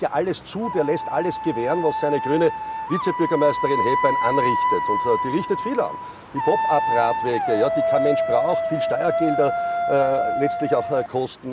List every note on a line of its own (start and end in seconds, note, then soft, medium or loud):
0.62 0.75 B5 soft
0.73 2.90 A5 medium
2.89 3.02 D6 medium
3.01 6.05 B5 medium
6.36 7.29 A5 medium
6.36 6.41 B5 medium
7.32 9.04 E5 medium
9.08 9.20 E5 medium
9.20 11.06 F5 medium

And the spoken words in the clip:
ja alles zu, der lässt alles gewähren, was seine grüne Vizebürgermeisterin Hebein anrichtet. Und äh, die richtet viel an. Die Pop-up-Radwege, ja, die kein Mensch braucht, viel Steuergelder äh, letztlich auch äh, kosten